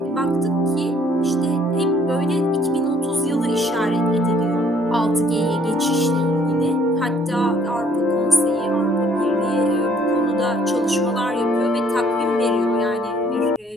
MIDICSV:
0, 0, Header, 1, 2, 480
1, 0, Start_track
1, 0, Key_signature, -1, "minor"
1, 0, Tempo, 500000
1, 13017, End_track
2, 0, Start_track
2, 0, Title_t, "Analog synth pad"
2, 0, Program_c, 0, 89
2, 0, Note_on_c, 0, 53, 84
2, 0, Note_on_c, 0, 60, 74
2, 0, Note_on_c, 0, 62, 75
2, 0, Note_on_c, 0, 64, 78
2, 0, Note_on_c, 0, 67, 89
2, 3083, Note_off_c, 0, 53, 0
2, 3083, Note_off_c, 0, 67, 0
2, 3084, Note_off_c, 0, 64, 0
2, 3085, Note_off_c, 0, 60, 0
2, 3085, Note_off_c, 0, 62, 0
2, 3119, Note_on_c, 0, 62, 77
2, 3120, Note_on_c, 0, 53, 83
2, 3120, Note_on_c, 0, 69, 91
2, 3121, Note_on_c, 0, 58, 75
2, 5022, Note_off_c, 0, 53, 0
2, 5022, Note_off_c, 0, 58, 0
2, 5022, Note_off_c, 0, 69, 0
2, 5043, Note_on_c, 0, 52, 86
2, 5043, Note_on_c, 0, 60, 74
2, 5043, Note_on_c, 0, 70, 90
2, 6923, Note_off_c, 0, 62, 0
2, 6943, Note_off_c, 0, 52, 0
2, 6944, Note_off_c, 0, 60, 0
2, 6944, Note_off_c, 0, 70, 0
2, 6963, Note_on_c, 0, 55, 85
2, 6963, Note_on_c, 0, 72, 90
2, 6964, Note_on_c, 0, 62, 78
2, 6964, Note_on_c, 0, 64, 76
2, 6964, Note_on_c, 0, 65, 78
2, 10764, Note_off_c, 0, 55, 0
2, 10765, Note_off_c, 0, 62, 0
2, 10765, Note_off_c, 0, 64, 0
2, 10765, Note_off_c, 0, 65, 0
2, 10765, Note_off_c, 0, 72, 0
2, 10799, Note_on_c, 0, 69, 78
2, 10800, Note_on_c, 0, 65, 77
2, 10800, Note_on_c, 0, 74, 91
2, 10801, Note_on_c, 0, 58, 83
2, 12702, Note_off_c, 0, 58, 0
2, 12702, Note_off_c, 0, 65, 0
2, 12702, Note_off_c, 0, 69, 0
2, 12721, Note_on_c, 0, 70, 81
2, 12722, Note_on_c, 0, 60, 86
2, 12722, Note_on_c, 0, 64, 77
2, 13017, Note_off_c, 0, 60, 0
2, 13017, Note_off_c, 0, 64, 0
2, 13017, Note_off_c, 0, 70, 0
2, 13017, Note_off_c, 0, 74, 0
2, 13017, End_track
0, 0, End_of_file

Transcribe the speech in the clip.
baktık ki işte hep böyle 2030 yılı işaret ediliyor 6G'ye geçişle ilgili. Hatta Avrupa Konseyi, Avrupa Birliği e, bu konuda çalışmalar yapıyor ve takvim veriyor. Yani bir e,